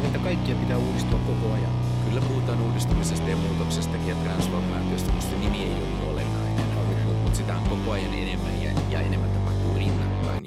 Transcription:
Already playing: B0 B1
0.03 snare, open hi-hat
0.74 open hi-hat
0.94 snare
1.12 kick, open hi-hat
1.83 open hi-hat
2.21 snare, open hi-hat
2.90 E1 E2, kick, open hi-hat
3.30 open hi-hat
4.00 open hi-hat
4.38 F#1 F#2, snare, open hi-hat
5.08 B0 B1, kick, open hi-hat
5.46 G1 G2, kick, open hi-hat
6.17 A1 A2, open hi-hat
6.57 snare, open hi-hat
7.27 A1 A2, kick, open hi-hat
7.65 G1 G2, kick, open hi-hat
8.37 open hi-hat
8.76 snare, open hi-hat
9.47 open hi-hat
9.87 snare
10.22 snare

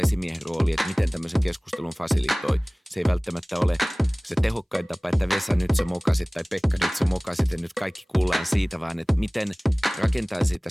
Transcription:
0.03 kick, closed hi-hat
0.22 closed hi-hat
0.29 closed hi-hat
0.35 closed hi-hat
0.41 closed hi-hat
0.47 closed hi-hat
0.54 closed hi-hat
0.60 kick, closed hi-hat
0.66 closed hi-hat
0.73 closed hi-hat
0.79 clap, closed hi-hat
0.85 closed hi-hat
0.88 closed hi-hat
0.91 closed hi-hat
0.98 kick, closed hi-hat
1.02 closed hi-hat
1.07 closed hi-hat
1.12 closed hi-hat
1.17 closed hi-hat
1.23 closed hi-hat
1.29 closed hi-hat
1.35 kick, closed hi-hat
1.42 closed hi-hat
1.48 closed hi-hat
1.54 closed hi-hat
1.73 cross-stick, closed hi-hat
1.91 closed hi-hat
2.11 kick, closed hi-hat
2.17 closed hi-hat
2.23 closed hi-hat
2.30 clap, closed hi-hat
2.48 kick, closed hi-hat
2.67 closed hi-hat
2.86 closed hi-hat
3.05 kick, closed hi-hat
3.24 closed hi-hat
3.30 closed hi-hat
3.37 closed hi-hat
3.43 closed hi-hat
3.49 closed hi-hat
3.56 closed hi-hat
3.62 kick, closed hi-hat
3.68 closed hi-hat
3.74 closed hi-hat
3.81 clap, closed hi-hat
3.87 closed hi-hat
3.90 closed hi-hat
3.93 closed hi-hat
4.00 kick, closed hi-hat
4.04 closed hi-hat
4.09 closed hi-hat
4.14 closed hi-hat
4.18 closed hi-hat
4.25 closed hi-hat
4.31 closed hi-hat
4.37 kick, closed hi-hat
4.44 closed hi-hat
4.50 closed hi-hat
4.56 closed hi-hat
4.75 cross-stick, closed hi-hat
4.93 closed hi-hat
5.13 kick, open hi-hat
5.32 clap, closed hi-hat
5.38 closed hi-hat
5.44 closed hi-hat
5.51 kick, closed hi-hat
5.60 closed hi-hat
5.69 kick, closed hi-hat
5.79 cross-stick, closed hi-hat
5.88 closed hi-hat
5.95 closed hi-hat
6.01 closed hi-hat
6.07 kick, closed hi-hat
6.26 closed hi-hat
6.32 closed hi-hat
6.39 closed hi-hat
6.45 closed hi-hat
6.51 closed hi-hat
6.57 closed hi-hat
6.64 kick, closed hi-hat
6.70 closed hi-hat
6.76 closed hi-hat
6.83 clap, closed hi-hat
6.89 closed hi-hat
6.92 closed hi-hat
6.95 closed hi-hat
7.01 kick, closed hi-hat
7.06 closed hi-hat
7.11 closed hi-hat
7.16 closed hi-hat
7.20 closed hi-hat
7.27 closed hi-hat
7.33 closed hi-hat
7.39 kick, closed hi-hat
7.46 closed hi-hat
7.52 closed hi-hat
7.58 closed hi-hat
7.77 cross-stick, closed hi-hat
7.95 closed hi-hat
8.15 kick, closed hi-hat
8.21 closed hi-hat
8.27 closed hi-hat
8.34 clap, closed hi-hat
8.52 kick, closed hi-hat
8.71 closed hi-hat
8.90 closed hi-hat
9.09 kick, closed hi-hat
9.28 closed hi-hat
9.34 closed hi-hat
9.40 closed hi-hat
9.47 closed hi-hat
9.53 closed hi-hat
9.59 closed hi-hat
9.66 kick, closed hi-hat
9.72 closed hi-hat
9.78 closed hi-hat
9.85 clap, closed hi-hat
9.91 closed hi-hat
9.94 closed hi-hat
9.97 closed hi-hat
10.03 kick, closed hi-hat
10.08 closed hi-hat
10.13 closed hi-hat
10.18 closed hi-hat
10.22 closed hi-hat
10.29 closed hi-hat
10.35 closed hi-hat
10.41 kick, closed hi-hat
10.47 closed hi-hat

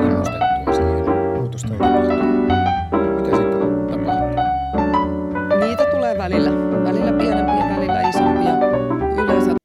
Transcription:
Already playing: F#1 D5
0.22 A#1
0.26 E5
0.41 F#5
0.50 C#2
0.67 A#3 C#4 E4 G4
0.78 E2
1.06 F#2 A#3 C#4 E4 G4
1.35 B2
1.63 A2
1.73 F#2
1.80 D2 G3 B3 D4 F#4 F#5
1.91 E2 D5
2.10 E5
2.19 D2 G3 B3 D4 F#4
2.48 F#2 F#5
2.66 G5
2.76 E2
2.92 G3 A#3 C#4 E4
3.04 C#2
3.32 A#1 G3 A#3 C#4 E4
3.49 muted upright bass stroke
3.60 B1 F#3 A3 C#4 D4
3.88 A1
4.08 F#5
4.17 B1
4.21 D5
4.37 F#5
4.45 C#2
4.73 D2 F#3 A3 C#4 D4
4.78 A5
4.94 B5
5.02 E2
5.31 F#2
5.35 B4
5.50 D5
5.59 G2 E5
5.69 F#2
5.77 D2 D5
5.87 F#2
6.04 muted upright bass stroke
6.15 E2
6.32 F#3 A3 C#4 D4
6.43 D2
6.72 A#1 F#3 A3 C#4 D4
7.00 B1 F#3 A3 C#4 D4
7.19 E5
7.28 C#2 F#5
7.48 G#5
7.57 A1 A5
7.77 C#5
7.85 F#1 F#5
8.04 A5
8.13 E1 G3 B3 D4 F#4 G5
8.26 A5
8.36 G5
8.42 G1 F#5
8.61 D5
8.70 B1 C#5
8.90 E4
8.99 D2 G4
9.18 B4
9.27 E2 G3 B3 D4 F#4 C#5

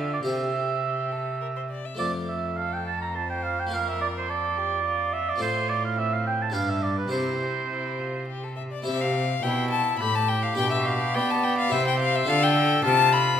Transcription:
Already playing: D3 D4 F4 A4 E5
0.13 D5
0.23 C3 G4 C5 E5
0.84 G4
1.12 A4
1.41 A#4
1.56 C5
1.70 D5
1.85 E5
1.95 A3 F4 C5 D5
1.99 F2
2.28 E5
2.57 A4 F5
2.73 G5
2.87 A5
3.02 A#5
3.14 C5 A5
3.30 G5
3.43 F5
3.60 G5
3.67 A#3 F4 A#4
3.73 A#4 F5
3.88 E5
4.01 D5
4.17 C5
4.28 A4 D5
4.57 G4
4.84 F4
5.13 E5
5.29 D5
5.36 C4 F4 A4
5.40 A2 C5
5.69 D5
5.85 F5
5.95 C4 E5
6.14 F5
6.27 G5
6.42 A5
6.50 D4 G4 B4 F5
6.54 G2
6.70 E5
6.83 D5
6.98 B4
7.08 C3 E4 G4 C5
7.12 C3
7.69 E4
7.99 F4
8.28 G4
8.43 A4
8.56 E5
8.72 D5
8.82 C3 E4 G4 C5 E5
8.87 C3
9.01 F5
9.42 B2 E4 G5
9.70 A5
9.99 A2 G4 B5
10.15 A5
10.28 G5
10.43 F5
10.53 D4 G4 D5 G5
10.58 B2
10.72 E5
10.85 F5
11.14 B3 D5 G5
11.30 A5
11.44 G5
11.58 F5
11.68 C3 E4 G4 C5 E5
11.72 C3 C5
11.87 G5
12.00 F5
12.15 E5
12.23 D4 F4 A4
12.27 D3 A4 F5
12.43 G5
12.84 C3 F4 A5
13.13 B5

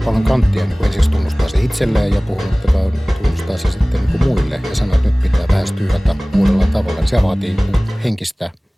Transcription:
Already playing: A1
0.01 cross-stick
0.13 A2, ride
0.27 kick, cross-stick, ride
0.42 G2, kick, ride
0.57 cross-stick
0.70 E2, ride
0.83 kick, cross-stick, ride
0.99 D2, kick, cross-stick, ride
1.13 cross-stick
1.26 ride
1.39 kick, cross-stick, ride
1.55 A1, kick, ride
1.70 cross-stick
1.82 D3, ride
1.96 kick, cross-stick, ride
2.11 A1, kick, cross-stick, ride
2.39 cross-stick, ride
2.52 kick, ride
2.68 D2, kick, cross-stick, ride
2.95 ride
3.08 kick, cross-stick, ride
3.24 E2, kick, cross-stick, ride
3.39 cross-stick
3.52 ride
3.65 kick, cross-stick, ride
3.80 B1, kick, ride
3.95 cross-stick
4.08 E3, ride
4.21 kick, cross-stick, ride
4.36 B1, kick, cross-stick, ride
4.64 cross-stick, ride
4.77 kick, ride
4.92 B1, kick, cross-stick, ride
5.20 ride
5.33 kick, cross-stick, ride
5.49 G2, kick, cross-stick, ride
5.64 cross-stick
5.76 ride
5.89 kick, cross-stick, ride
6.05 D2, kick, ride
6.20 cross-stick
6.32 G3, ride
6.45 kick, cross-stick, ride
6.61 D2, kick, cross-stick, ride
6.88 cross-stick, ride
7.01 kick, ride
7.17 G2, kick, cross-stick, ride
7.45 ride
7.58 kick, cross-stick, ride
7.74 A2, kick, cross-stick, ride
7.88 cross-stick
8.01 ride

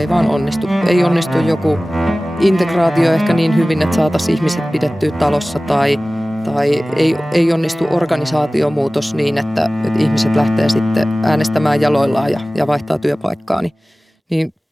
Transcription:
0.04 D2
0.21 A3
0.37 D2
0.52 A3
0.65 G3
0.82 F3
0.96 D3
1.11 E3
1.27 C3
1.41 A2
1.58 G2
1.74 F2
1.89 E2
2.07 G#3
2.22 E2
2.38 G#3
2.52 F3
2.67 E3
2.83 D3
2.98 C3
3.13 G#3
3.29 B2
3.44 A3
3.61 F3
3.75 F2
3.92 A3
4.09 F2
4.23 A3
4.39 F3
4.57 D3
4.73 B2
4.91 G2
5.09 E2
5.27 G#3
5.47 E2
5.66 G#3
5.83 A2
6.68 B2
6.90 C3
7.12 D3
7.34 F3
7.58 E3
7.84 D3
8.08 C3
8.34 B2
8.57 A2

